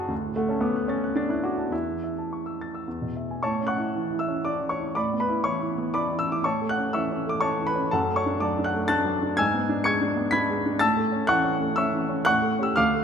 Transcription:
Already playing: F#2 C#3 F#4 G#4 A4 B4 F#5 C#6 F#6 A6
0.00 A5
0.08 D2
0.26 A2
0.36 A3 F#5
0.49 C#4 A5
0.61 B3 D6
0.76 F#6
0.88 C#4 A6
1.04 F#6
1.15 D4 A6
1.29 E4 F#6
1.44 F#4 D6
1.58 A5
1.69 E2 E4
1.88 E3
2.04 E5
2.19 A5
2.33 C#6
2.46 E6
2.61 A6
2.75 E6
2.88 E2
3.02 B2
3.16 E5
3.31 G#5
3.43 A2 C#5 A5 C#6
3.61 C#4
3.67 F#5 C#6 F#6
3.77 E4
3.95 E3
4.12 E4
4.19 E5 E6
4.28 C#4
4.45 E4 D5 D6
4.62 E3
4.69 C#5 C#6
4.79 E4
4.95 A2 D5 B5 D6
5.13 B3
5.20 B4 B5
5.29 E4
5.44 E3 C#5 C#6
5.62 E4
5.78 B3
5.94 E4 D5 B5 D6
6.11 E3
6.19 E6
6.29 E4 D6
6.44 A2 C#5 A5 C#6
6.61 A3
6.69 F#5 F#6
6.78 C#4
6.93 E3 E5 C#6 E6
7.12 C#4
7.27 A3 D6
7.41 C#4 C#5 A5 C#6
7.59 E3
7.67 B4 B5
7.75 C#4
7.91 F#2 A4 F#5 A5
8.10 A3
8.16 C#5 C#6
8.26 D4
8.40 F#3 D5 A5 D6
8.59 D4
8.64 F#5 F#6
8.74 A3
8.88 D4 A5 F#6 A6
9.05 F#3
9.22 D4
9.37 G#2 G#5 E6 G#6
9.54 B3
9.69 D4
9.84 G#3 C#6 G#6 C#7
10.01 D4
10.17 B3
10.31 D4 B5 G#6 B6
10.50 G#3
10.66 D4
10.79 A2 A5 E6 A6
10.97 A3
11.12 C#4
11.27 E3 F#5 C#6 F#6
11.44 C#4
11.61 A3
11.76 C#4 E5 C#6 E6
11.93 E3
12.09 C#4
12.25 A2 F#5 C#6 F#6
12.42 A3
12.59 C#4 G4 E6
12.76 D2 F5 D6 F6
12.94 A3

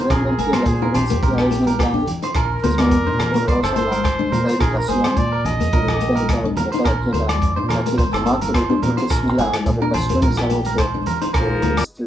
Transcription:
0.10 A#1 G#4 A#4, kick, cross-stick, closed hi-hat, low agogo
0.27 G#4
0.38 G#1 A#3 G#4 A#4, closed hi-hat, high conga
0.53 C5, cross-stick, closed hi-hat, high conga, low agogo
0.66 A#2 G#4, kick, closed hi-hat
0.82 F4 A#4
0.94 A#1 G4 C5, closed hi-hat, low conga, low agogo
1.10 F2 A#3, closed hi-hat
1.22 A#1 A#4, kick, closed hi-hat, high conga
1.38 G4, cross-stick, low agogo
1.51 A#3, closed hi-hat
1.66 A#4, closed hi-hat, high conga
1.79 G4, kick, cross-stick, closed hi-hat, low agogo
1.94 D4
2.07 closed hi-hat, low conga
2.22 D#4 C5, closed hi-hat
2.35 A#1 A#4, kick, cross-stick, closed hi-hat, low agogo
2.64 D2 A#3 C5, closed hi-hat, high conga
2.78 D5, cross-stick, closed hi-hat, high conga, low agogo
2.91 F2, kick, closed hi-hat
3.07 A#2 D4 C5
3.19 A#4, cross-stick, closed hi-hat, low conga, low agogo
3.34 A#3, closed hi-hat
3.48 C5 D5, kick, closed hi-hat, high conga
3.63 G1 A4 C5, cross-stick, low agogo
3.76 A#3 C5, closed hi-hat
3.91 A#4, closed hi-hat, high conga
4.04 C5, kick, cross-stick, closed hi-hat, low agogo
4.19 D4, high conga
4.32 A#2 A#4, closed hi-hat, low conga
4.47 C5, closed hi-hat
4.60 A#1 G#4 A#4, kick, cross-stick, closed hi-hat, low agogo
4.77 A#4
4.88 G#1 A#3 G#4 C5, closed hi-hat, high conga
5.04 C5, cross-stick, closed hi-hat, high conga, low agogo
5.17 A#2 D5, kick, closed hi-hat
5.32 A#4
5.45 A#1 D#5, closed hi-hat, low conga, low agogo
5.60 F2 A#3, closed hi-hat
5.73 A#1 A#4, kick, closed hi-hat, high conga
5.88 G4, cross-stick, low conga, low agogo
6.01 A#3, closed hi-hat
6.16 A#4, closed hi-hat, high conga
6.29 kick, cross-stick, closed hi-hat, low agogo
6.44 D4, high conga
6.57 A#4, closed hi-hat, low conga
6.72 D#4 C5, closed hi-hat
6.85 A#1 A#4, kick, cross-stick, closed hi-hat, low agogo
7.12 D2 A#3 C5, closed hi-hat, high conga
7.29 D5, cross-stick, closed hi-hat, high conga, low agogo
7.42 F2, kick, closed hi-hat
7.56 A#2 D4 C5
7.69 A#4, cross-stick, closed hi-hat, low conga, low agogo
7.86 A#3, closed hi-hat
7.98 C5, kick, closed hi-hat, high conga
8.13 G1 A4, cross-stick, low agogo
8.26 A#3, closed hi-hat
8.41 A#4, closed hi-hat, high conga
8.54 C5, kick, cross-stick, closed hi-hat, low agogo
8.70 D4, high conga
8.82 A#2 A#4, closed hi-hat, low conga
8.97 F4 C5, closed hi-hat
9.10 A#1 A#4, kick, cross-stick, closed hi-hat, low agogo
9.38 G#1 A#3 G#4, closed hi-hat, high conga
9.53 cross-stick, closed hi-hat, high conga, low agogo
9.66 A#2, kick, closed hi-hat
9.82 D4 A#4
9.94 A#1 C5, closed hi-hat, low conga, low agogo
10.09 F2 A#3, closed hi-hat
10.22 A#1 A#4, kick, closed hi-hat, high conga
10.37 G4, cross-stick, low agogo
10.50 A#3, closed hi-hat
10.65 A#4, closed hi-hat, high conga
10.78 C5, kick, cross-stick, closed hi-hat, low agogo
10.94 D4, high conga
11.06 A#4, closed hi-hat, low conga
11.21 D#4 C5, closed hi-hat
11.33 A#1 F3 A#4, kick, cross-stick, closed hi-hat, low agogo
11.62 D2 A#3, muted clean electric guitar stroke, closed hi-hat, high conga
11.77 D5, cross-stick, closed hi-hat, high conga, low agogo

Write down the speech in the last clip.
realmente la diferencia es muy grande, es muy poderosa la, la educación, eh, depende cada, como cada quien la, la, quiera tomar, pero yo creo que sí la, la vocación es algo que eh, este,